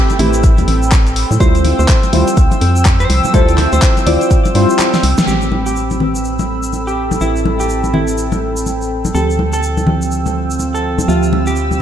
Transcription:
Already playing: A3 C4 G4 A4 B4 G5 B5 E6
0.10 closed hi-hat, high conga, shaker
0.19 A1 A3 C4 E4 G4 B4, open hi-hat, low conga
0.33 closed hi-hat, shaker
0.43 kick, closed hi-hat, shaker
0.58 E2, closed hi-hat, high conga, shaker
0.68 A1, open hi-hat
0.83 shaker
0.92 kick, clap, closed hi-hat, high conga, shaker
1.07 closed hi-hat, shaker
1.16 open hi-hat
1.31 A2, high conga, shaker
1.40 D2 G3 E4 F4 C5 G5 E6, kick, closed hi-hat, shaker
1.55 closed hi-hat, shaker
1.65 open hi-hat, high conga
1.71 E6
1.79 D2 F3 C5, shaker
1.88 kick, clap, closed hi-hat, shaker
2.03 closed hi-hat, high conga, shaker
2.12 D2 G3 E4 F4 C5, open hi-hat, low conga
2.28 closed hi-hat, shaker
2.37 C2, kick, closed hi-hat, shaker
2.51 closed hi-hat, high conga, shaker
2.61 F2, open hi-hat
2.76 shaker
2.85 kick, clap, closed hi-hat, high conga, shaker
3.00 C5, closed hi-hat, shaker
3.10 C2, open hi-hat
3.24 high conga, shaker
3.33 D2 G3 E4 F4 A4 C5, kick, closed hi-hat, shaker
3.49 closed hi-hat, shaker
3.58 clap, open hi-hat, high conga
3.73 D2 C5, closed hi-hat, shaker
3.82 kick, clap, closed hi-hat, shaker
3.97 closed hi-hat, high conga, shaker
4.06 D2 G3 E4 F4 C5 D5, open hi-hat, low conga
4.21 closed hi-hat, shaker
4.31 kick, closed hi-hat, shaker
4.45 closed hi-hat, high conga, shaker
4.54 G2 G3 E4 F4 C5, open hi-hat
4.70 shaker
4.79 clap, closed hi-hat, high conga, shaker
4.93 snare, closed hi-hat, shaker
5.03 C2, open hi-hat
5.18 snare, high conga, shaker
5.27 A1 A3 C4 G4 B4 G5 B5 E6, shaker
5.41 shaker
5.52 high conga
5.66 G4, shaker
5.76 shaker
5.90 high conga, shaker
5.99 A3 C4 G4 A4 B4, low conga
6.15 shaker
6.24 shaker
6.39 high conga, shaker
6.63 shaker
6.73 high conga, shaker
6.87 G4, shaker
7.11 high conga, shaker
7.20 A1 A3 C4 E4 G4 B4, shaker
7.36 shaker
7.46 high conga
7.60 G4, shaker
7.69 shaker
7.84 high conga, shaker
7.93 A3 C4 E4 G4 B4, low conga
8.08 shaker
8.18 shaker
8.32 high conga, shaker
8.57 shaker
8.66 high conga, shaker
8.81 shaker
9.05 high conga, shaker
9.14 D2 F3 C4 E4 G4 A4 E6, shaker
9.30 shaker
9.39 high conga
9.49 F3, shaker
9.53 A4
9.63 shaker
9.77 high conga, shaker
9.86 F3 C4 E4 G4, low conga
10.02 shaker
10.12 shaker
10.26 high conga, shaker
10.51 E6, shaker
10.59 high conga, shaker
10.74 A4, shaker
10.98 high conga, shaker
11.07 D2 F3 C4 F4 G4 E5 B5, shaker
11.23 shaker
11.33 high conga
11.47 G4, shaker
11.56 shaker
11.71 high conga, shaker

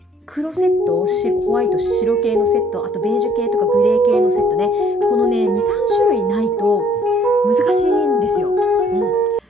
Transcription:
0.57 F#4 F#5
0.79 G#4 G#5
1.24 F#4 F#5
1.46 G#4 G#5
1.68 F#4 F#5
1.90 A#4 A#5
2.35 G#4 G#5
3.01 G#4 G#5
3.24 A#4 A#5
3.46 G#4 G#5
3.68 B4 B5
4.13 F#4 F#5
4.35 G#4 G#5
4.79 F#4 F#5
5.01 G#4 G#5
5.23 F#4 F#5
5.46 A#4 A#5
5.90 G#4 G#5
6.13 A#4 A#5
6.57 G#4 G#5
6.79 A#4 A#5
7.02 G#4 G#5
7.24 B4 B5
7.68 F#4 F#5
7.90 G#4 G#5
8.35 F#4 F#5
8.57 G#4 G#5
8.79 F#4 F#5
9.01 A#4 A#5

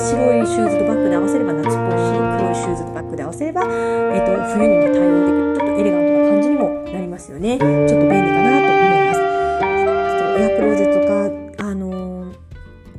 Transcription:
Already playing: A#2 A#3 A#4
0.16 D5
0.41 F4 F5
0.66 D4 D5, low woodblock
0.91 C5
1.15 A#4
1.63 A#2 A#3 A#4, high woodblock
1.91 F3
2.14 A#3
2.39 C4
2.63 F4, low woodblock
3.60 A#3 A#4, high woodblock
4.10 D5
4.35 F5
4.59 D4 D5, low woodblock
4.86 C5
5.10 A#4
5.59 D4 D5, high woodblock
6.60 low woodblock
7.59 D3 D4 D5, high woodblock
8.11 G4 G5
8.63 low woodblock
9.13 F5
9.60 G3 G4 G5, high woodblock
9.86 F5
10.35 D5
10.60 D4 D5, low woodblock

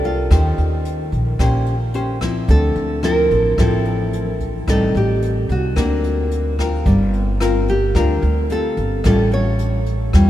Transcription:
Already playing: C2 C3 A3 D4 G4
0.03 F4, kick, closed hi-hat
0.30 D#2 D#3 C#4 G4 C5, kick, cross-stick, closed hi-hat
0.58 D#2, closed hi-hat
0.85 closed hi-hat
1.12 A#1, kick, closed hi-hat
1.39 A#1 A#2 C#4 G4 C5, kick, cross-stick, closed hi-hat
1.66 closed hi-hat
1.94 C#4 G4 C5, closed hi-hat
2.21 F3 C4 E4, kick, cross-stick, closed hi-hat
2.48 D2 D3 A4, kick, closed hi-hat
2.76 D2, closed hi-hat
3.03 F3 C4 E4 A#4, cross-stick, closed hi-hat
3.31 A1, kick, closed hi-hat
3.58 A1 A2 F3 C4 E4 A4, kick, cross-stick, closed hi-hat
3.85 closed hi-hat
4.13 closed hi-hat
4.40 kick, closed hi-hat
4.67 A1 A2 G3 C4 D#4 A4, kick, cross-stick, closed hi-hat
4.94 A1 G4, closed hi-hat
5.22 closed hi-hat
5.49 C2 F#4, kick, closed hi-hat
5.76 D2 D3 A#3 C4 F#4, kick, cross-stick, closed hi-hat
6.04 closed hi-hat
6.31 closed hi-hat
6.58 C4 F4 A#4, kick, cross-stick, closed hi-hat
6.86 G1 G3, kick, closed hi-hat
7.13 closed hi-hat
7.40 C4 F4 A#4, cross-stick, closed hi-hat
7.68 G4, closed hi-hat
7.95 D2 D3 C4 F4 A#4, kick, cross-stick, closed hi-hat
8.22 D2, closed hi-hat
8.50 C4 F4 A4, closed hi-hat
8.77 G1, closed hi-hat
9.04 A1 A2 G3 C#4 F4 A4, kick, cross-stick, closed hi-hat
9.31 C#5, closed hi-hat
9.59 closed hi-hat
9.86 closed hi-hat
10.13 E2 G3 C#4 F4, kick, cross-stick, closed hi-hat

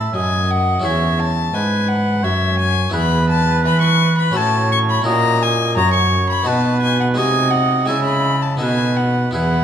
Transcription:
Already playing: A2 C#4 E4 G#4 E5 A5
0.14 F#2 D#5 G#5
0.51 F#5
0.80 C#4 E4 G#4
0.84 E2 C#5 E5
1.19 A5
1.54 G#2 B4 G#5
1.88 F#5
2.23 F#2 C#5 E5
2.60 G#5
2.90 E2 B3 E4 G#4 B4
2.94 E2 B5
3.30 A5
3.64 E3 B5
3.81 C#6
4.18 B5
4.31 A2 C#4 F#4 A4
4.36 A2 C#5 A5
4.72 C#6
4.90 B5
5.02 A#2 C#4 E4 F#4 D#5
5.06 A#2 A#5
5.42 G#5
5.76 F#2 C#5 A#5
5.94 C#6
6.30 B5
6.43 B2 B3 D#4 F#4 A5
6.48 B2 B4
6.81 G#5
7.00 F#5
7.14 C3 G#3 D#4 F#4 D#5 G#5
7.19 C3
7.51 F#5
7.86 C#3 G#3 E4 G#4 E5 G#5
7.90 C#3
8.04 B5
8.42 A5
8.57 B2 B3 D#4 A4 G#5
8.61 B2 B4
8.96 F#5
9.31 E2 B3 E4 G#4 B4 F#5
9.36 E2

